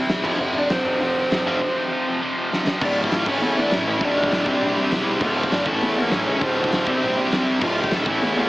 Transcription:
Already playing: E4 E5
0.08 E1 C3 G3 C4, snare, open hi-hat
0.24 F1 F2 C3 F3, crash
0.39 F1 F2 C3 F3 E4 E5
0.53 F1 F2 C3 F3 D4
0.57 D5
0.69 F1 F2 C3 F3 C4 C5, snare, open hi-hat
0.85 F1 F2 C3 F3
1.00 F1 F2 C3 F3 C4 C5, open hi-hat
1.17 F2 C3 F3
1.31 F1 F2 C3 F3, snare, open hi-hat
1.47 F1 F2 C3 F3
1.62 F2 C3 F3
1.77 F2 C3 F3
1.92 F2 C3 F3
2.07 F2 C3 F3
2.21 F2 C3 F3
2.37 F2 C3 F3
2.52 F2 C3 F3, snare
2.67 F2 C3 F3, snare
2.81 D1 D2 A2 D3 A3 D4 F4 D5, kick, crash
3.00 E4 E5
3.04 kick
3.11 D1 F4 F5, snare, open hi-hat
3.26 A1 A2 E3 A3 C#4 E4 A4 C#5, kick, crash
3.42 E2
3.57 E2 D4 D5
3.71 A1 E4 E5, snare, open hi-hat
3.87 A1 E4 E5
4.01 D1 D2 A2 D3 A3 D4 F4 D5, kick, open hi-hat
4.17 D1
4.24 kick
4.31 D1, snare, open hi-hat
4.46 C2 C3 G3 C4 E4 G4 C5, kick
4.61 A#1, open hi-hat
4.76 C2
4.91 E1, snare, open hi-hat
5.20 D1 D2 A2 D3 A3 F4, kick, crash
5.25 A4
5.37 C4 C5
5.43 kick
5.51 G1 D4 D5, snare, open hi-hat
5.65 A1 A2 E3 A3 C#4 E4 A4, kick
5.81 E2, open hi-hat
5.96 E2 A#3 A#4
6.11 A1 C#4 C#5, snare, open hi-hat
6.27 C#2 C#4 C#5
6.40 D1 D2 A2 D3 A3 C4 F4 C5, kick, open hi-hat
6.59 D1
6.64 kick
6.72 D1, snare, open hi-hat
6.87 C2 C3 G3 C4 E4 G4 C5, kick
7.03 A#1, open hi-hat
7.16 C2
7.32 C2, snare, open hi-hat
7.61 D1 D2 A2 D3 A3 F4 F5, kick, crash
7.81 G4 G5, kick
7.90 D1 A4 A5, snare, open hi-hat
8.05 A1 A2 E3 A3 C#4 E4 A4 E5, kick
8.21 E2, open hi-hat
8.36 E2 F4 F5

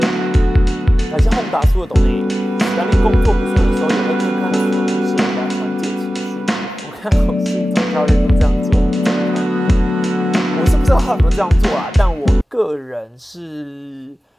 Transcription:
Already playing: D3 F#3 A3 B3 D4 F#4 A4
0.02 snare, closed hi-hat
0.34 A4, kick, closed hi-hat
0.55 kick
0.67 closed hi-hat
0.88 kick
0.98 A4, closed hi-hat
1.19 kick, closed hi-hat
1.31 snare, closed hi-hat
1.62 kick, closed hi-hat
1.93 G3 B3 C#4 F#4 A4 B4, kick, closed hi-hat
2.30 closed hi-hat
2.60 snare, closed hi-hat
2.92 G3 B3 C#4 F#4 A4, kick, closed hi-hat
3.14 kick
3.25 kick, closed hi-hat
3.56 G3 B3 C#4 F#4 A4, kick, closed hi-hat
3.77 closed hi-hat
3.89 snare, closed hi-hat
4.20 closed hi-hat
4.51 G3 B3 C#4 F#4 A4, closed hi-hat
4.72 closed hi-hat
4.88 closed hi-hat
5.18 snare, closed hi-hat
5.50 closed hi-hat
5.83 closed hi-hat
6.16 closed hi-hat
6.48 snare, closed hi-hat
6.78 closed hi-hat
7.11 F#3 A3 B3 D4 A4 D5, kick, closed hi-hat
7.46 closed hi-hat
7.76 B4, snare, closed hi-hat
8.07 F#3 A3 B3 D4 A4 D5, kick, closed hi-hat
8.30 kick
8.41 D3 B3 F#4, kick, closed hi-hat
8.72 F#3 A3 B3 D4 A4, kick, closed hi-hat
8.93 closed hi-hat
9.05 D5, snare, closed hi-hat
9.36 closed hi-hat
9.67 F#3 A3 B3 D4 A4, kick, closed hi-hat
10.04 closed hi-hat
10.34 snare, closed hi-hat
10.66 kick, closed hi-hat
10.88 kick
10.99 closed hi-hat
11.20 kick
11.31 closed hi-hat
11.51 kick, closed hi-hat
11.64 snare, closed hi-hat
11.94 kick, closed hi-hat
12.25 G3 B3 C#4 F#4 A4 B4, kick, closed hi-hat

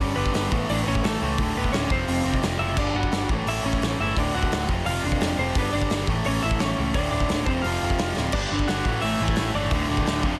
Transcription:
Already playing: C#4 C#5
0.00 G1 G2 D3 G3
0.16 G1 G2 D3 G3 B3 B4
0.26 kick
0.34 G1 G2 D3 G3, snare, open hi-hat
0.51 A1 A2 E3 A3, kick
0.69 A1 A2 E3 A3 D4 D5, open hi-hat
0.83 A1 A2 E3 B4
0.88 A3 C#4 C#5
0.95 kick
1.04 A1 A2 E3 A3 A4, snare, open hi-hat
1.22 C#2 A2 E3 A3 A4
1.38 D1 D2 A2 D3, kick, open hi-hat
1.56 D1 D2 A2 D3 B3 B4
1.64 kick
1.72 D1 D2 A2 D3 C#4 C#5, snare, open hi-hat
1.90 F1 F2 C3 F3 C4 C5, kick
2.08 F1 F2 C3 F3, open hi-hat
2.24 F1 F2 C3 F3
2.34 kick
2.42 F1 F2 C3 F3, snare, open hi-hat
2.59 F#1 F2 C3 F3 E4 E5
2.77 G1 G2 D3 G3 D4 D5, kick, crash
2.94 G1 G2 D3 G3 F#4 F#5
3.03 kick
3.12 G1 G2 D3 G3, snare, open hi-hat
3.29 A1 A2 E3 A3, kick
3.46 A1 A2 E3 A3 E4 E5, open hi-hat
3.64 A1 A2 E3 A3 C#4 C#5
3.73 kick
3.81 A1 A2 E3 A3, snare, open hi-hat
3.99 G1 A2 E3 A3 E4 E5
4.16 D1 D2 A2 D3 D4 D5, kick, open hi-hat
4.34 D1 D2 A2 D3 F#4 F#5
4.43 kick
4.52 D1 D2 A2 D3, snare, open hi-hat
4.69 F1 F2 C3 F3, kick
4.86 F1 F2 C3 F3 F4 F5, open hi-hat
5.04 F1 F2 C3 F3 D4 D5
5.12 kick
5.21 F1 F2 C3 F3, snare, open hi-hat
5.38 F1 F2 C3 F3 C4 C5
5.55 G1 G2 D3 G3 B3 B4, kick, open hi-hat
5.73 G1 G2 D3 G3 D4 D5
5.82 kick
5.90 G1 G2 D3 G3, snare, open hi-hat
6.07 A1 A2 E3 A3, kick
6.24 A1 A2 E3 A3 C#4 C#5, open hi-hat
6.43 A1 A2 E3 A3 E4 E5
6.51 kick
6.59 A1 A2 E3 A3 C#4 C#5, snare, open hi-hat
6.76 C#2 A2 E3 A3
6.94 D1 D2 A2 D3 D4 D5, kick, open hi-hat
7.11 D1 D2 A2 D3 D4 D5
7.20 kick
7.29 D1 D2 A2 D3, snare, open hi-hat
7.46 F1 F2 C3 C4 C5, kick
7.50 F3
7.62 F1 F4 F5, open hi-hat
7.66 F2 C3 F3
7.82 F1 F2 C3 F3
7.90 kick
7.98 F1 F2 C3 F3, snare, open hi-hat
8.17 D1 F2 C3 F3, snare
8.32 G1 G2 D3 G3 D4 D5, kick, crash
8.51 G1 G2 D3 G3
8.59 kick
8.68 G1 G2 D3 G3 F#4 F#5, snare, open hi-hat
8.85 A1 A2 E3 A3, kick
9.01 A1 A2 E3 E4 E5, open hi-hat
9.05 A3
9.20 A1 A2 E3 A3
9.28 kick
9.36 A1 A2 E3, snare, open hi-hat
9.40 A3
9.54 G1 A2 E3 A3 D4 D5
9.71 D1 D2 A2 D3, kick, open hi-hat
9.88 D1 D2 A2 D3
9.97 kick
10.05 D1 D2 A2 D3, snare, open hi-hat
10.23 F1 F2 C3 F3, kick

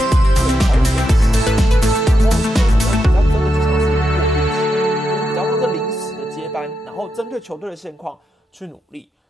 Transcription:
Already playing: C3 E3 G3 E4 G4 C5 E6
0.00 C4, closed hi-hat
0.12 C2 B4, kick, closed hi-hat, ride, shaker
0.25 C4, closed hi-hat
0.36 C2 C4, open hi-hat, ride, shaker
0.49 C4, closed hi-hat, shaker
0.60 G4, kick, snare, closed hi-hat, ride, shaker
0.73 C2 C4, closed hi-hat
0.85 C4, open hi-hat, ride, shaker
0.98 C4, closed hi-hat, shaker
1.09 A1 A3 A4, kick, closed hi-hat, ride, shaker
1.22 A3, closed hi-hat, shaker
1.33 A3 A4, open hi-hat, ride, shaker
1.47 A1 B4, closed hi-hat, shaker
1.58 A3, kick, snare, closed hi-hat, ride, shaker
1.71 B4, closed hi-hat, shaker
1.82 A1 A3 A4, open hi-hat, ride, shaker
1.95 A3, closed hi-hat, shaker
2.07 A2 G4, kick, closed hi-hat, ride, shaker
2.20 A3, closed hi-hat, shaker
2.31 E2 A3, open hi-hat, ride, shaker
2.44 A3, closed hi-hat, shaker
2.55 F#4, kick, snare, closed hi-hat, ride, shaker
2.69 A1 A3, closed hi-hat, shaker
2.80 A3, open hi-hat, ride, shaker
2.92 A3, closed hi-hat, shaker
3.04 D2 D3 F#3 A3 F#4 A4, kick

